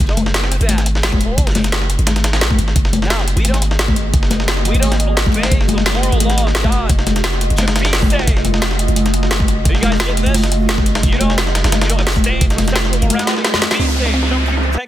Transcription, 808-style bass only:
0.00 F#1
0.61 G#1
1.12 D#1
1.38 F#1
1.99 G#1
2.41 A#1
2.58 G#1
2.76 F#1
3.36 G#1
4.14 F#1
4.74 G#1
5.51 F#1
6.12 G#1
6.64 F1
6.89 F1
7.50 F#1
8.27 F1
8.88 F#1
9.65 F1
10.26 F#1
11.03 F1
11.64 F#1
12.16 D#1
12.41 F1
13.02 F#1
13.79 C#2

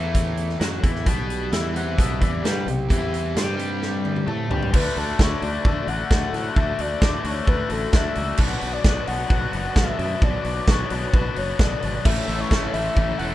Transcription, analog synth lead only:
1.76 F#5
2.01 E5
2.23 D5
2.46 B4
2.70 G4
4.76 B4
4.97 A4
5.22 C#5
5.43 D5
5.88 F#5
6.10 F#5
6.56 E5
6.81 D5
7.03 D5
7.26 C#5
7.49 B4
7.72 A4
7.95 E5
8.40 F#5
8.73 D5
9.08 F#5
9.77 E5
10.24 D5
10.70 C#5
10.91 C#5
11.14 B4
11.37 C#5
11.60 D5
12.05 E5
12.40 C#5
12.73 E5
13.19 F#5

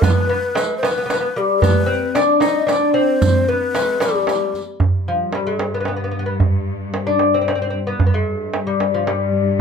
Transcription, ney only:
0.04 B4
0.78 C5
0.84 B4
1.38 G4
1.63 B4
2.43 D#5
2.68 D5
2.95 C5
3.49 B4
4.02 G4

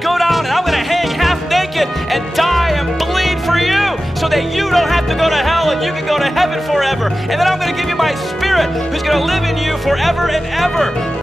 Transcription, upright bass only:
0.29 A#1
0.66 D#2
1.03 D#2
1.22 D#2
1.95 D#2
2.51 C#2
3.42 G#1
3.98 E1
4.89 B1
5.44 D#2
6.36 D#2
6.92 G#1
7.83 D#2
8.38 C#2
9.30 G#1
9.85 E1
10.77 B1

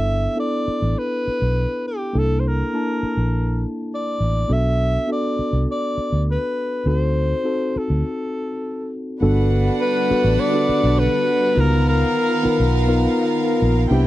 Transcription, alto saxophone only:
Already playing: E5
0.40 D5
0.98 B4
1.87 G4
2.18 A4
2.40 C5
2.48 A#4
3.95 D5
4.53 E5
5.12 D5
5.71 D5
6.31 B4
6.87 C5
7.78 A4
9.81 B4
10.40 D5
10.99 B4
11.60 A#4
11.88 A#4

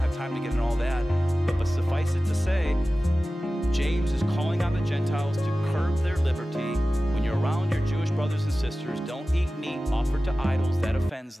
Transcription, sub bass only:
0.51 G#1
1.09 F2
2.46 C#2
2.65 G#1
2.85 G#1
3.04 D#2
3.63 A#1
4.21 G#2
5.77 D#2
6.16 D#2
6.74 A#1
7.33 G#2
8.49 A#1
9.27 C#2
9.86 G#1
10.44 F2

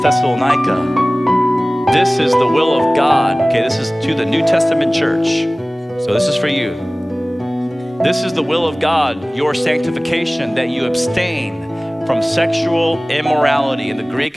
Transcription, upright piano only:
0.05 F#5
0.50 D6
0.96 C#6
1.27 B5
1.87 G5
2.33 B5
2.79 A5
3.10 G5
3.40 E5
6.15 D5
8.00 E5
13.26 F#5
13.41 E5

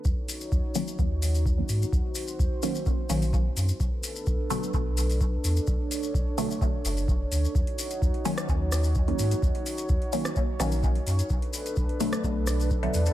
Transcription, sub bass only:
0.05 D#2
0.52 D#2
0.99 D#2
1.69 G#2
1.93 D#2
2.39 D#2
3.10 A#1
3.57 F#2
3.80 B1
4.27 B1
4.74 B1
5.44 E2
5.68 B1
6.14 B1
6.85 F#1
7.32 D2
7.55 D#2
8.02 D#2
8.49 D#2
9.19 G#2
9.43 D#2
9.89 D#2
10.60 A#1
11.07 F#2
11.30 B1
11.77 B1
12.24 B1
12.94 E2

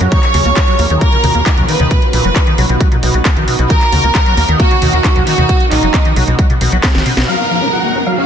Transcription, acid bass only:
0.00 F#3
0.12 D#3
0.34 C#3
0.45 A#3
0.57 D#4
0.68 F#3
0.79 A#3
0.90 D#3
1.01 A#3
1.13 C#3
1.24 D#3
1.35 A#3
1.46 D#4
1.57 F#3
1.68 D#3
1.80 D#3
1.91 B2
2.13 A#2
2.24 F#3
2.36 B3
2.47 D#3
2.58 F#3
2.69 B2
2.80 F#3
2.92 A#2
3.03 B2
3.14 F#3
3.25 B3
3.36 D#3
3.48 B2
3.59 B2
3.70 D#3
3.92 C#3
4.04 A#3
4.15 D#4
4.26 F#3
4.37 A#3
4.48 D#3
4.60 A#3
4.71 C#3
4.82 D#3
4.93 A#3
5.04 D#4
5.16 F#3
5.27 D#3
5.38 D#3
5.49 B2
5.72 A#2
5.83 F#3
5.94 B3
6.05 D#3
6.16 F#3
6.28 B2
6.39 F#3
6.50 A#2
6.61 B2
6.72 F#3
6.83 B3
6.95 D#3
7.06 B2
7.17 B2
7.28 F#3
7.51 F3
7.62 C#4
7.73 F#4
7.84 A#3
7.95 C#4
8.07 F#3
8.18 C#4

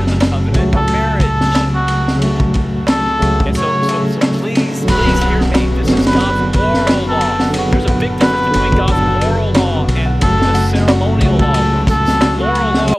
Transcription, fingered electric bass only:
Already playing: F#1
0.56 C#2
3.22 C#2
4.89 B1
5.89 F#1
8.55 F#1
9.88 B1
10.22 F#1
11.22 C#2

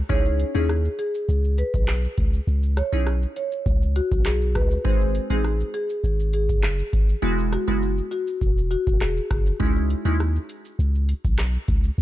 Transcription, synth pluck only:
0.09 C#4 D#4 E4 G#4
0.55 C#4 D#4 E4 G#4
2.92 C#4 D#4 E4 G#4
4.85 G#3 C4 D#4 G#4
5.30 G#3 C4 D#4 G#4
7.22 G#3 B3 E4 F#4
7.68 G#3 B3 E4 F#4
9.60 G#3 C#4 D#4 E4
10.05 G#3 C#4 D#4 E4

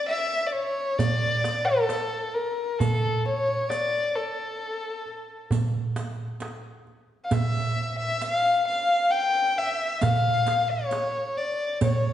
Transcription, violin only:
0.09 E5
0.46 D5
0.52 C#5
0.98 D5
1.65 A4
2.34 A#4
2.79 A4
3.25 C#5
3.69 D5
4.16 A4
7.24 F5
7.33 E5
7.98 E5
8.22 F5
8.67 F5
9.10 G5
9.57 E5
10.01 F5
10.70 C#5
11.37 D5
11.83 C#5

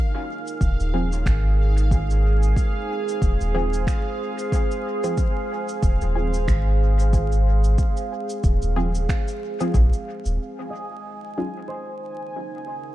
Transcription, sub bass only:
0.61 D#1
0.80 D#1
1.26 G#1
3.22 D#1
3.41 D#1
5.83 D#1
6.02 D#1
6.48 G#1
8.44 D#1
8.63 D#1
9.74 A#1
10.25 D#1

